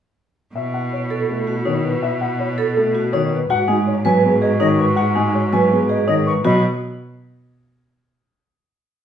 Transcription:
0.55 B2 E4 E5
0.74 F#5
0.93 C#5
1.10 A4
1.29 A3 A4
1.47 F#4
1.65 D#3 D#4 C#5
1.84 B4
2.03 E5
2.21 F#5
2.40 C#5
2.58 A4
2.77 A3 A4
2.95 F#4
3.13 D#3 D#4 C#5
3.32 B4
3.50 G#2 F#4 F#5
3.68 G#3 D#4 G#5
3.87 C#5
4.05 F#3 B4 G#5
4.24 B3 G#4
4.41 G#4 D#5
4.60 D#3 D#4 C#5 D#5
4.78 B4 C#6
4.96 F#4 F#5
5.15 G#3 D#4 G#5
5.34 C#5
5.53 F#3 B4 G#5
5.71 B3 G#4
5.89 G#4 D#5
6.07 D#3 D#4 C#5 D#5
6.26 B4 C#6
6.44 B2 F#3 F#4 D#5 B5

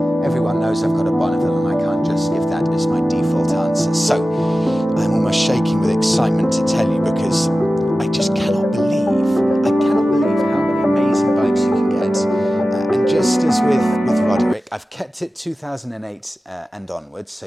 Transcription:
Already playing: E3 A3 B3 D4 B4 G5
0.10 shaker
0.25 E3, shaker
0.40 shaker
0.54 E4, shaker
0.84 E3, shaker
0.99 shaker
1.13 B3, shaker
1.28 shaker
1.42 E3, shaker
1.57 shaker
1.72 D4, shaker
1.87 shaker
2.02 E3, shaker
2.17 shaker
2.31 E4, shaker
2.47 shaker
2.61 E3, shaker
2.76 shaker
2.90 B3, shaker
3.05 shaker
3.20 E3, shaker
3.34 shaker
3.49 D4, shaker
3.63 shaker
3.78 E3, shaker
3.93 shaker
4.07 A3, shaker
4.22 shaker
4.38 E3, shaker
4.52 shaker
4.66 C4, shaker
4.81 shaker
4.96 E3, shaker
5.11 shaker
5.25 E4, shaker
5.41 shaker
5.55 E3, shaker
5.71 shaker
5.84 A3, shaker
5.99 shaker
6.13 E3, shaker
6.29 shaker
6.43 C4, shaker
6.58 shaker
6.72 E3, shaker
6.87 shaker
7.02 E4, shaker
7.17 shaker
7.31 E3, shaker
7.47 shaker
7.60 G4, shaker
7.76 shaker
7.90 E3, shaker
8.05 shaker
8.19 G3, shaker
8.34 shaker
8.48 G3 B4, shaker
8.54 D4
8.63 C5, shaker
8.77 D4 F#4, shaker
8.92 D5, shaker
9.07 G3 C4 G5, shaker
9.21 F#4, shaker
9.36 G4 B4, shaker
9.51 C5, shaker
9.65 G3 D4 F#4, shaker
9.79 D5, shaker
9.95 A4 G5, shaker
10.09 F#4, shaker
10.24 G3 E4 B4, shaker
10.38 C5, shaker
10.54 D4 F#4, shaker
10.69 D5, shaker
10.83 G3 D4 G5, shaker
10.98 F#4, shaker
11.13 G4 B4, shaker
11.27 C5, shaker
11.42 G3 B3 F#4, shaker
11.57 D5, shaker
11.72 A4 G5, shaker
11.87 F#4, shaker
12.01 G3 A3 B4, shaker
12.16 C5, shaker
12.30 D4 F#4, shaker
12.45 D5, shaker
12.59 G3 G5, shaker
12.74 F#4, shaker
12.88 G4 B4, shaker
13.04 C5, shaker
13.18 F#3 B3 F#4, shaker
13.34 D5, shaker
13.48 A3 B3 G5, shaker
13.62 F#4, shaker
13.77 F#3 B4, shaker
13.93 B4, shaker
14.07 A3 D4 F#4, shaker
14.22 D5, shaker
14.36 F#3 B3 G5, shaker

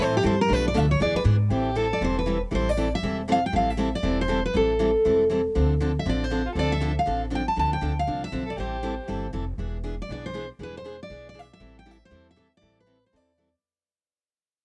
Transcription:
0.00 A2 E3 G3 C4 E4 A4 C5
0.17 G4
0.23 G2 E3 G3 C4 E4 A4 C5
0.41 A#4
0.48 B1 B2 F3 A3 D4 A4
0.53 B4
0.68 D5
0.74 D2 B2 F3 A3 D4 A4 E5
0.91 C#5
1.00 E2 E3 B3 D4 G#4 D5
1.14 B4, muted upright bass stroke
1.24 G#2 E3 B3 D4 G#4
1.50 A1 E3 G3 C4 E4 G4 A4
1.75 E3 G3 C4 E4 A4
1.93 D5
2.01 E1 E3 G3 C4 E4 A4 C5
2.19 B4
2.26 E3 G3 C4 E4 A4
2.51 A1 E3 G3 C4 E4 A4
2.55 C5
2.69 D5
2.77 E3 G3 C4 E4 A4
2.95 E5
3.03 E1 E3 G3 C4 E4 A4
3.28 E3 G3 C4 E4 A4
3.32 F5
3.46 G5
3.52 A1 E3 G3 C4 E4 A4 F5
3.70 E5
3.77 E3 G3 C4 E4 A4
3.95 D5
4.03 E1 E3 G3 C4 E4 A4
4.21 C5
4.28 E3 G3 C4 E4 A4
4.46 B4
4.54 A1 E3 G3 C4 E4 A4
4.79 E3 G3 C4 E4 A4
5.05 E1 E3 G3 C4 E4 A4
5.30 E3 G3 C4 E4 A4
5.55 D2 D3 F3 C4 D4 A4
5.80 D3 F3 C4 D4 A4
5.99 E5
6.05 A1 D3 F3 C4 D4 A4
6.09 D5
6.24 C5
6.30 D3 F3 C4 D4 A4
6.46 F4
6.55 D2 D3 F3 C4 D4 A4
6.59 D5
6.72 E5
6.80 D3 F3 C4 D4 A4
6.99 F5
7.06 A1 D3 F3 C4 D4 A4
7.30 D3 F3 C4 D4 A4
7.35 G5
7.48 A5
7.56 D2 D3 F3 C4 D4 A4 A5
7.73 G5
7.81 D2 D3 F3 C4 D4 A4
7.99 F5
8.07 C2 D3 F3 C4 D4 A4
8.24 E5
8.32 B1 D3 F3 C4 D4 A4
8.46 A4 D5
8.57 A1 E3 G3 C4 E4 G4 A4 C5
8.83 E3 G3 C4 E4 A4
9.08 G1 E3 G3 C4 E4 A4
9.33 F1 E3 G3 C4 E4 A4
9.58 E1 E3 B3 D4 G#4
9.84 E3 B3 D4 G#4
10.02 D5
10.09 B1 E3 B3 D4 G#4 D5
10.26 C5
10.34 E3 B3 D4 G#4
10.59 E1 E3 B3 D4 G#4
10.63 B4
10.77 C5
10.84 E3 B3 D4 G#4
11.03 D5
11.10 B1 E3 B3 D4 G#4
11.29 D5
11.34 E3 B3 D4 G#4
11.39 E5
11.53 E5
11.60 A1 E3 G3 C4 E4 A4
11.79 G5
11.86 E3 G3 C4 E4 A4
11.91 E5
12.05 C5
12.11 E2 E3 G3 C4 E4 A4
12.31 E5
12.36 E3 G3 C4 E4 A4
12.57 D5
12.61 A1 E3 G3 C4 E4 A4
12.80 B4
12.86 E3 G3 C4 E4 A4
13.06 C5
13.12 E2 E3 G3 C4 E4 A4 D5
13.38 E3 G3 C4 E4 A4

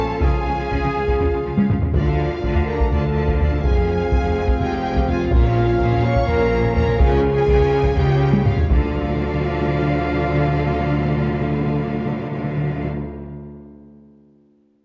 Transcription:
Already playing: F3 C#4 F4 A4 F5 A5
0.09 A#2 A#3
0.21 C#2 C#3 C#4 G#4 F5 G#5, taiko
0.46 C#2 C#3 G#3
0.58 C#3 F3
0.70 C#2 C#3 C#4, taiko
0.83 C#3 F3
0.95 C#2 C#3 G#3
1.08 C#3 C#4, taiko
1.20 C#2 C#3 F3, taiko low
1.33 C#3 G#3
1.46 C#2 C#3 F3
1.58 C#3 C#4, taiko high
1.70 C#2 C#3 F3, taiko low-mid
1.82 C#3 G#3, taiko low
1.94 D2 D3 F3 D4 F4 D5 F5, taiko
2.06 A3 D4 F5
2.18 F3 F4 D5
2.30 A3 D4 F5
2.42 D2 D3 F3 F4 D5, taiko
2.54 A3 D4 F5, taiko low
2.66 F3 F4 A#4 D5 A#5
2.78 A3 D4 F5, taiko
2.90 D2 D3 F3 F4 A4 D5 A5, taiko low
3.03 A3 D4 F5
3.15 F3 F4 D5
3.27 A3 D4 F5, taiko
3.38 F3 F4 A4 D5 A5, taiko low
3.50 A3 D4 F5, taiko low
3.62 F1 F2 G#3 C4 F4 G#4 G#5, taiko
3.74 F3 G#4 F5
3.87 G#3 F4 G#5
4.00 F3 G#4 F5
4.10 F1 F2 G#3 F4 G#5, taiko
4.23 F3 G#4 F5, taiko low
4.35 G#3 F4 G#5
4.47 F3 G#4 F5, taiko
4.59 F1 F2 G#3 F4 G4 G5 G#5, taiko low
4.71 F3 G#4 F5
4.84 G#3 F4 G#5
4.96 F3 G#4 F5, taiko
5.07 G#3 F4 F5 G#5, taiko low
5.20 F3 G#4 F5, taiko low
5.31 A#1 A#2 F3 A#3 C#4 F4 A#4 F5, taiko
5.44 F3 C#4 C#5
5.56 A#3 F4 A#4
5.67 F3 C#4 C#5
5.78 A#1 A#2 A#3 F4 A#4, taiko
5.91 F3 C#4 C#5, taiko low
6.01 A#3 F4 A#4 C#5 C#6
6.14 F3 C#4 C#5, taiko
6.25 A#1 A#2 A#3 F4 A#4 A#5, taiko low
6.37 F3 C#4 C#5
6.49 A#3 F4 A#4
6.62 F3 C#4 C#5, taiko
6.73 A#3 F4 A#4 A#5, taiko low
6.85 F3 C#4 C#5, taiko low
6.97 C#2 C#3 G#3 F4 G#4 F5 G#5, taiko
7.09 F3 G#4 C#5
7.22 G#3 F4 F5
7.33 F3 G#4 C#5
7.46 C#2 C#3 G#3 F4 F5, taiko
7.58 F3 G#4 C#5, taiko low
7.71 G#3 F4 F5
7.83 F3 G#4 C#5, taiko
7.96 C#2 C#3 G#3 F4 G4 F5 G5, taiko low
8.08 F3 G#4 C#5
8.19 G#3 F4 F5
8.33 F3 G#4 C#5, taiko high
8.44 G#3 F4 F5, taiko low-mid
8.57 F3 G#4 C#5, taiko low
8.69 D2 D3 F3 D4 F4 A4 D5 F5, taiko
8.77 D3
8.84 D3
8.90 D3
8.97 D3
9.03 D3
9.09 D3
9.15 D3
9.21 D3
9.28 D3
9.34 D3
9.41 D3
9.47 D3
9.54 D3
9.61 D3
9.68 D3
9.75 D3
9.81 D3
9.87 D3
9.94 D3
10.00 D3
10.07 D3
10.14 D3
10.21 D3
10.27 D3
10.34 D3
10.41 D3
10.47 D3
10.53 D3
10.60 D3
10.66 D3
10.72 D3
10.79 D3
10.85 D3
10.91 D3
10.98 D3
11.04 D3
11.10 D3
11.16 D3
11.22 D3
11.28 D3
11.34 D3
11.40 D3
11.46 D3
11.53 D3
11.59 D3
11.66 D3
11.73 D3
11.79 D3
11.86 D3
11.93 D3
11.99 D3
12.05 D3
12.12 D3
12.18 D3
12.25 D3
12.31 D3
12.38 D3
12.44 D3
12.50 D3
12.57 D3
12.64 D3
12.70 D3
12.77 D3
12.83 D3

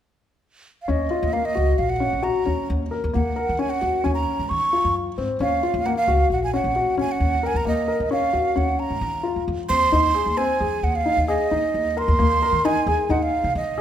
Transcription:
0.82 F5
0.88 D#2 C#4 D#5
1.11 F4
1.23 D#2
1.33 A#3 F5
1.45 D#5
1.55 C#2 F#4
1.78 A#1 F5
1.90 F#5
2.00 C#4
2.13 A#1
2.23 F#4 A#5
2.46 D#2 C#4
2.70 D#2
2.91 A#4
3.04 D#2
3.13 D#2 A#3 F#5
3.36 A#4
3.49 D#3
3.59 C#4 G#5
3.70 F#5
3.81 D#2 F#4
4.04 D#2 C#4 G#5
4.15 A#5
4.39 G#2
4.49 D#3 C#6
4.73 F4
4.85 F#2
5.18 G#2 C4
5.40 D#2 C#4 F5
5.63 F4
5.74 D#2
5.86 A#3 F#5
5.97 F5
6.08 C#2 F#4
6.30 A#1 F#5
6.44 G#5
6.54 C#4 F#5
6.64 A#1
6.76 F#4
6.97 D#2 C#4 G#5
7.12 F#5
7.20 D#2
7.43 A#4 G#5
7.54 D#2 A#5
7.65 D#2 A#3 D#5
7.88 A#4
8.00 D#3
8.11 C#4 F5
8.33 D#2 F#4
8.56 D#2 C#4 F#5
8.79 A#5
8.90 G#2
9.01 D#3
9.23 F4
9.36 F#2
9.48 F2
9.69 D#2 C4 C6
9.92 D#2 D#4
10.15 G#4
10.26 D#2
10.37 C4 G#5
10.60 F2 G#4
10.83 D#2 F#5
10.96 F5
11.06 D#4
11.17 D#2
11.28 G#4 D#5
11.51 D#2 D#4
11.74 D#2
11.97 A#4 C6
12.08 D#2
12.19 D#2 A#3
12.42 A#4
12.52 D#3
12.65 D#4 G#5
12.87 D#2 G#4
13.09 D#2 D#4 F#5
13.23 F5
13.44 C3
13.55 D#3 D#5

